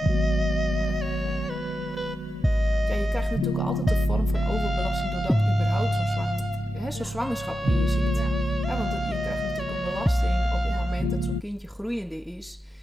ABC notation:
X:1
M:4/4
L:1/8
Q:"Swing 16ths" 1/4=63
K:Dbmix
V:1 name="Soprano saxophone"
e2 d c c e2 z | e f2 f3 z d- | d2 f e d f2 z |]
V:2 name="Tine electric piano" clef=bass
[E,G,A,B,CG]6- [E,G,A,B,CG] [D,F,A,CF]- | [D,F,A,CF]6- [D,F,A,CF] z | [=C,D,F,A,B,F]6- [C,D,F,A,B,F] [D,F,A,B,F] |]
V:3 name="808-style bass" clef=bass
A,,,3 z2 A,,,2 z | A,,,3 A,,4- A,, | B,,,4- B,,, B,,,3 |]